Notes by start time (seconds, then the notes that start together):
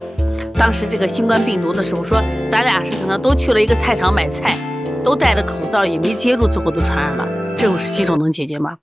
Already playing: F2 A3 E4 G4
0.18 A2, kick, closed hi-hat
0.55 A2 F3 A3 E4 G4, kick, closed hi-hat
0.78 closed hi-hat
0.94 G2, closed hi-hat
1.32 F3 A3 E4 G4, snare, closed hi-hat
1.73 C2, snare, closed hi-hat
1.96 closed hi-hat
2.10 D2 D3 C4 F4, kick, closed hi-hat
2.15 A4
2.52 closed hi-hat
2.73 F2
2.91 E2, snare, closed hi-hat
3.30 F2, kick, closed hi-hat
3.67 G2 D3 C4 F4 A4, kick, closed hi-hat
3.90 closed hi-hat
4.07 F2, kick, closed hi-hat
4.46 D3 C4 F4 A4, snare, closed hi-hat
4.84 E2, closed hi-hat
5.07 closed hi-hat
5.23 F2 F3 A3 E4 G4 A4 E5 E6, kick, closed hi-hat
5.62 A3 E4 G4, closed hi-hat
5.83 E2
6.01 F2, snare, closed hi-hat
6.41 A2, kick, closed hi-hat
6.78 A2 F3 A3 E4 G4, kick, closed hi-hat
7.03 closed hi-hat
7.18 G2, closed hi-hat
7.57 F3 A3 E4 G4, snare, closed hi-hat
7.96 C2, snare, closed hi-hat